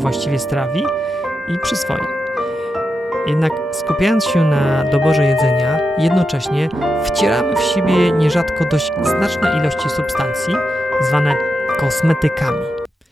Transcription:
0.00 4.56 G1 soft
0.00 4.57 A#3 soft
0.00 4.58 D4 soft
0.00 4.59 E4 soft
0.04 4.60 G4 soft
0.04 0.81 A#4 soft
0.04 1.25 D5 medium
0.04 0.85 A#5 medium
0.85 1.22 D5 soft
0.85 1.24 D6 medium
1.24 2.39 C5 medium
1.24 1.60 C5 soft
1.24 1.62 C6 medium
1.63 1.98 D5 soft
1.63 2.00 D6 medium
2.00 2.36 C5 soft
2.00 2.38 C6 medium
2.37 3.51 A#4 soft
2.37 2.73 D5 medium
2.37 2.75 D6 medium
2.75 3.10 E5 soft
2.75 3.13 E6 medium
3.12 3.48 C5 medium
3.12 3.50 C6 medium
3.50 3.86 A#4 soft
3.50 4.66 D5 medium
3.50 3.88 A#5 medium
3.88 4.24 D5 medium
3.88 4.26 D6 medium
4.26 4.98 C5 soft
4.26 5.02 C6 medium
4.55 6.73 F1 soft
4.55 6.73 A3 soft
4.59 6.75 D#4 soft
4.59 6.09 F4 soft
4.59 5.02 G4 soft
4.65 6.56 D#5 medium
5.02 5.36 G4 medium
5.02 5.39 G5 medium
5.38 5.73 A4 medium
5.38 5.74 A5 medium
5.74 6.08 G4 soft
5.74 6.10 G5 medium
6.10 6.43 F4 soft
6.10 6.45 F5 medium
6.46 6.79 G4 medium
6.46 6.82 G5 medium
6.73 7.82 D2 soft
6.73 7.84 A3 soft
6.73 7.86 D4 soft
6.81 7.16 F4 medium
6.81 7.96 D5 medium
6.81 7.18 F5 medium
7.18 7.54 A4 medium
7.18 7.56 A5 medium
7.56 7.92 A#4 medium
7.56 7.94 A#5 medium
7.84 8.97 D2 soft
7.84 8.98 A3 soft
7.84 8.99 D4 soft
7.90 9.00 F4 soft
7.90 8.68 C6 medium
7.94 8.33 A4 medium
7.94 8.64 C5 medium
8.31 8.72 C5 medium
8.70 9.09 D5 medium
8.96 12.85 F2 soft
8.96 12.85 A#3 soft
8.96 12.85 C4 soft
9.02 12.85 F4 soft
9.02 12.85 G4 soft
9.02 9.42 D#6 medium
9.07 12.51 C5 medium
9.07 9.40 D#5 medium
9.42 9.77 F5 medium
9.42 9.79 F6 medium
9.79 10.14 C5 soft
9.79 10.16 C6 medium
10.15 10.51 D5 medium
10.15 10.53 D6 medium
10.54 10.90 D#5 soft
10.54 10.92 D#6 medium
10.92 11.29 C5 medium
10.92 11.31 C6 medium
11.30 11.68 A#4 medium
11.30 11.70 A#5 medium
11.69 12.06 D5 soft
11.69 12.08 D6 medium
12.08 12.46 C5 soft
12.08 12.49 C6 medium
12.48 12.85 A#4 medium
12.48 12.85 D5 soft
12.48 12.85 D6 medium

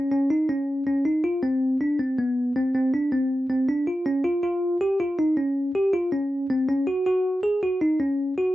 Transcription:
0.12 0.28 C#4 medium
0.30 0.47 D#4 medium
0.49 0.83 C#4 medium
0.87 1.04 C#4 medium
1.05 1.22 D#4 medium
1.24 1.41 F4 medium
1.43 1.76 C4 medium
1.81 1.98 D4 medium
1.99 2.16 C4 medium
2.18 2.52 B3 medium
2.56 2.73 C4 medium
2.75 2.91 C4 medium
2.94 3.10 D4 medium
3.12 3.46 C4 medium
3.50 3.67 C4 medium
3.68 3.85 D4 medium
3.87 4.04 F4 medium
4.06 4.23 C#4 medium
4.24 4.41 F4 medium
4.43 4.77 F4 medium
4.81 4.98 G4 medium
5.00 5.17 F4 medium
5.19 5.35 D#4 medium
5.37 5.71 C#4 medium
5.75 5.92 G4 medium
5.93 6.10 F4 medium
6.12 6.46 C#4 medium
6.50 6.67 C4 medium
6.69 6.85 C#4 medium
6.87 7.04 F#4 medium
7.06 7.40 F#4 medium
7.43 7.60 G#4 medium
7.63 7.79 F#4 medium
7.81 7.98 D#4 medium
8.00 8.33 C#4 medium
8.38 8.54 F#4 medium

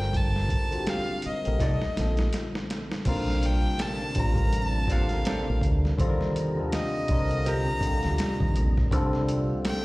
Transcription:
0.00 0.55 G1 loud
0.00 0.64 D3 medium
0.00 0.65 G3 medium
0.00 0.65 C4 medium
0.00 0.66 F4 medium
0.00 0.66 A#4 medium
0.00 0.18 G5 loud
0.13 0.91 A5 medium
0.13 kick loud
0.13 closed hi-hat medium
0.36 snare soft
0.49 kick medium
0.49 closed hi-hat medium
0.70 1.38 D3 medium
0.70 1.39 G3 medium
0.70 1.39 C4 medium
0.70 1.40 F4 medium
0.70 0.78 F#4 medium
0.70 closed hi-hat soft
0.81 1.43 G4 medium
0.87 1.24 F5 loud
0.87 snare loud
0.87 closed hi-hat medium
1.22 2.30 D#5 medium
1.22 closed hi-hat medium
1.26 muted fingered electric bass stroke soft
1.43 1.58 A#1 medium
1.43 1.59 D3 medium
1.43 1.60 G3 medium
1.43 1.60 C4 medium
1.43 1.61 F4 medium
1.43 closed hi-hat soft
1.48 1.61 A#4 medium
1.60 1.78 C2 loud
1.60 1.82 D#4 medium
1.60 1.82 A4 medium
1.60 1.83 D5 medium
1.60 kick medium
1.60 snare medium
1.60 closed hi-hat medium
1.82 muted fingered electric bass stroke soft
1.82 snare medium
1.95 2.99 D3 medium
1.95 3.00 G3 medium
1.95 3.00 C4 medium
1.95 3.01 F4 medium
1.95 snare medium
1.95 closed hi-hat medium
1.99 2.28 A#1 medium
1.99 3.02 A4 medium
2.17 snare medium
2.17 closed hi-hat soft
2.33 snare medium
2.33 closed hi-hat medium
2.55 snare medium
2.70 snare medium
2.70 closed hi-hat medium
2.92 snare medium
2.92 closed hi-hat soft
3.05 3.66 A#1 loud
3.05 3.13 C3 medium
3.05 8.87 C3 medium
3.05 4.10 G3 medium
3.05 5.96 A#3 medium
3.05 4.10 C4 medium
3.05 5.96 D4 medium
3.05 4.11 F4 medium
3.05 3.47 F5 medium
3.05 kick loud
3.05 closed hi-hat medium
3.05 crash medium
3.09 4.12 D3 medium
3.09 4.11 A#4 loud
3.28 snare soft
3.43 3.83 G5 medium
3.43 closed hi-hat medium
3.79 4.21 A5 loud
3.79 snare loud
3.79 closed hi-hat medium
4.15 5.22 A1 medium
4.15 4.84 D3 medium
4.15 4.85 G3 medium
4.15 4.85 C4 medium
4.15 4.86 F4 medium
4.15 kick medium
4.15 closed hi-hat medium
4.19 4.87 A#4 medium
4.19 4.57 A#5 medium
4.36 kick medium
4.36 closed hi-hat soft
4.53 4.94 A5 loud
4.53 closed hi-hat medium
4.88 4.96 C3 medium
4.88 5.92 G3 medium
4.88 5.93 C4 medium
4.88 5.07 C4 medium
4.88 5.07 D4 medium
4.88 5.93 F4 medium
4.88 kick medium
4.88 closed hi-hat medium
4.92 5.95 D3 medium
4.92 5.08 A4 medium
4.92 5.94 A#4 medium
4.92 5.64 F5 medium
5.09 snare soft
5.09 closed hi-hat soft
5.25 5.48 C4 medium
5.25 5.48 D4 medium
5.25 5.49 A4 medium
5.25 snare loud
5.25 closed hi-hat medium
5.50 5.61 A#1 medium
5.61 5.92 D2 medium
5.61 kick medium
5.61 closed hi-hat medium
5.85 snare soft
5.98 6.59 D#2 loud
5.98 6.52 D3 loud
5.98 6.52 G3 medium
5.98 8.89 G3 medium
5.98 6.53 C4 loud
5.98 6.53 F4 loud
5.98 8.88 D#5 medium
5.98 kick loud
5.98 closed hi-hat medium
6.02 6.08 A4 medium
6.09 6.57 A#4 loud
6.21 snare soft
6.36 closed hi-hat medium
6.55 7.05 D3 medium
6.55 7.05 G3 medium
6.55 7.06 C4 medium
6.55 7.07 F4 medium
6.60 7.07 A4 medium
6.72 7.48 D#5 medium
6.72 snare loud
6.72 closed hi-hat medium
7.08 7.69 C2 medium
7.08 7.77 D3 medium
7.08 7.78 G3 medium
7.08 7.78 C4 medium
7.08 7.79 F4 medium
7.08 kick medium
7.08 closed hi-hat medium
7.12 7.79 A#4 medium
7.31 closed hi-hat soft
7.46 7.67 C4 medium
7.46 7.68 G4 loud
7.46 7.68 A#4 loud
7.46 8.56 A#5 loud
7.46 closed hi-hat medium
7.81 8.85 D3 medium
7.81 8.85 G3 medium
7.81 8.86 C4 medium
7.81 8.86 F4 medium
7.81 muted fingered electric bass stroke soft
7.81 kick medium
7.81 closed hi-hat medium
7.86 8.87 G4 medium
8.03 8.17 D2 loud
8.03 snare soft
8.03 closed hi-hat soft
8.18 snare loud
8.18 closed hi-hat medium
8.40 8.53 D#2 medium
8.40 kick medium
8.56 8.92 A#1 medium
8.56 closed hi-hat medium
8.77 kick loud
8.77 snare soft
8.91 9.51 C2 loud
8.91 9.85 D3 loud
8.91 9.85 G3 loud
8.91 9.85 A3 medium
8.91 9.85 C4 medium
8.91 9.85 C4 loud
8.91 9.85 D4 medium
8.91 9.85 F4 loud
8.91 kick loud
8.91 closed hi-hat medium
8.95 9.85 A4 loud
9.13 snare soft
9.29 closed hi-hat medium
9.65 9.85 G5 loud
9.65 snare loud
9.65 closed hi-hat medium

